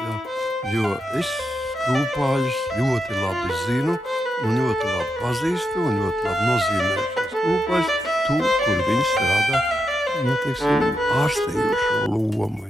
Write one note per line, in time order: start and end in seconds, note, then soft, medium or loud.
0.00 0.25 E4 medium
0.27 0.64 C5 medium
0.65 0.83 G5 medium
0.84 1.02 F5 medium
1.01 1.20 E5 medium
1.21 1.39 D5 medium
1.39 1.77 C5 medium
1.76 1.95 E5 loud
1.95 2.14 D5 medium
2.13 2.71 C5 medium
2.70 3.10 E5 medium
3.10 3.30 D5 medium
3.29 3.49 F4 loud
3.49 3.88 B4 medium
3.87 3.95 A4 medium
4.06 4.24 C5 medium
4.25 4.44 B4 medium
4.44 4.81 A4 medium
4.80 4.99 D5 loud
5.00 5.18 C5 medium
5.16 5.53 B4 medium
5.53 6.24 A4 medium
6.25 6.62 F5 loud
6.61 6.80 E5 loud
6.80 6.98 D5 loud
6.97 7.04 C5 loud
7.17 7.24 B4 loud
7.33 7.69 A4 medium
7.69 7.87 E4 loud
7.88 7.95 D5 loud
8.06 8.41 E5 loud
8.42 8.60 C5 loud
8.61 8.79 D5 medium
8.79 9.16 C5 loud
9.17 9.53 G5 loud
9.53 9.71 F5 loud
9.71 9.89 E5 medium
9.88 10.06 D5 loud
10.07 10.25 C5 loud
10.26 10.61 B4 medium
10.61 10.79 D3 loud
10.81 10.88 A4 loud
10.98 11.34 B4 loud
11.36 11.43 G#4 loud
11.55 11.73 A4 medium
11.73 12.06 B4 loud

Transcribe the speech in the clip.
Ja? Jo es skrūpāļus ļoti labi zinu, un ļoti labi pazīstu, un ļoti labi nozīmēju šos skrūpāļus tur, kur viņi strādā. Nu, teiksim, ārstējošu lomu.